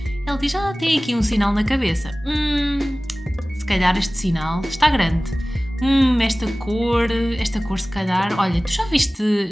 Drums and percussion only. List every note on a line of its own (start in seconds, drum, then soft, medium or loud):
0.06 closed hi-hat medium
0.29 closed hi-hat medium
0.52 closed hi-hat medium
0.74 closed hi-hat medium
0.82 closed hi-hat medium
0.87 cross-stick medium
0.87 closed hi-hat medium
0.97 snare loud
0.97 clap loud
0.97 closed hi-hat medium
1.20 kick loud
1.32 cross-stick medium
1.43 closed hi-hat medium
1.66 kick medium
1.66 closed hi-hat medium
1.89 kick loud
1.89 closed hi-hat medium
2.12 closed hi-hat medium
2.35 closed hi-hat medium
2.58 closed hi-hat medium
2.81 snare loud
2.81 clap medium
2.81 closed hi-hat medium
3.04 closed hi-hat medium
3.26 kick loud
3.26 closed hi-hat soft
3.34 closed hi-hat medium
3.38 cross-stick loud
3.38 closed hi-hat medium
3.72 closed hi-hat medium
3.95 snare medium
3.95 clap medium
3.95 closed hi-hat medium
3.95 open hi-hat medium
4.07 closed hi-hat medium
4.19 closed hi-hat medium
4.41 closed hi-hat medium
4.64 snare loud
4.64 clap medium
4.64 closed hi-hat medium
4.87 kick loud
4.99 cross-stick medium
5.09 kick loud
5.09 closed hi-hat medium
5.32 kick medium
5.32 closed hi-hat medium
5.55 kick loud
5.55 closed hi-hat medium
5.79 closed hi-hat medium
6.02 closed hi-hat medium
6.24 closed hi-hat medium
6.47 snare loud
6.47 clap loud
6.47 closed hi-hat medium
6.70 closed hi-hat medium
6.93 kick loud
6.93 closed hi-hat soft
7.00 closed hi-hat medium
7.05 cross-stick loud
7.05 closed hi-hat medium
7.39 closed hi-hat medium
7.62 closed hi-hat medium
7.85 closed hi-hat medium
8.07 closed hi-hat medium
8.15 closed hi-hat medium
8.19 cross-stick medium
8.19 closed hi-hat medium
8.30 snare loud
8.30 clap loud
8.30 closed hi-hat medium
8.53 kick loud
8.65 cross-stick medium
8.76 closed hi-hat medium
8.99 kick medium
8.99 closed hi-hat medium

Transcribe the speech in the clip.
Ele diz, ah, tem aqui um sinal na cabeça. Hum, se calhar este sinal está grande. Hum, esta cor, esta cor se calhar, olha, tu já viste,